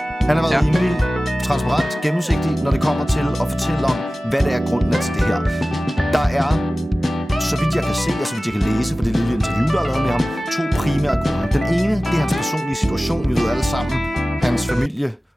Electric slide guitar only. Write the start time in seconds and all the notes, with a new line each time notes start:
Already playing: F#5
0.76 D#5
1.02 B4
1.16 A4
1.27 D#5
1.43 A5
1.80 D#5
4.95 D5
5.21 B4
5.36 A4
5.47 D5
5.62 A5
6.00 D5
11.09 E5
11.43 D5
11.61 E5
14.69 B4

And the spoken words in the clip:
han har været Ja. rimelig transparent, gennemsigtig, når det kommer til at fortælle om, hvad det er grunden er til det her. Der er, så vidt jeg kan se, og så vidt jeg kan læse fra det lille interview, der er lavet med ham, to primære grunde. Den ene, det er hans personlige situation. Vi ved alle sammen, hans familie